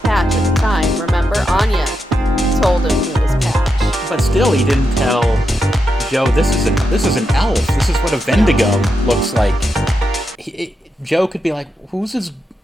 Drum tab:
RD |----------------|----------------|x---x---x---x---|x---x---x---x---|
HH |xxoxxxoxxxoxxxox|xxoxxxooxxoxxxox|xxoxxxoxxxoxxxox|xxoxxxooxxo-xxox|
SH |x-xxx-xxx-xxx-xx|x-xxx-xxx-xxx-xx|x-xxx-xxx-xxx-xx|x-xxx-xxx-xxx-xx|
CP |----x-------x---|----x-------x---|----x-------x---|----x-------x---|
BD |o---o---o---o---|o---o---o--oo---|o---o---o---o---|o---o---o--oo---|

RD |x---x---x---x---|
HH |xxoxxxoxxxoxxxox|
SH |x-xxx-xxx-xxx-xx|
CP |----x-------x---|
BD |o---o---o---o---|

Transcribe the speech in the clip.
Patch at the time. Remember, Anya told him it was Patch. But still, he didn't tell Joe this is an this is an elf. This is what a Vendequm looks like. He, Joe could be like, "Who's this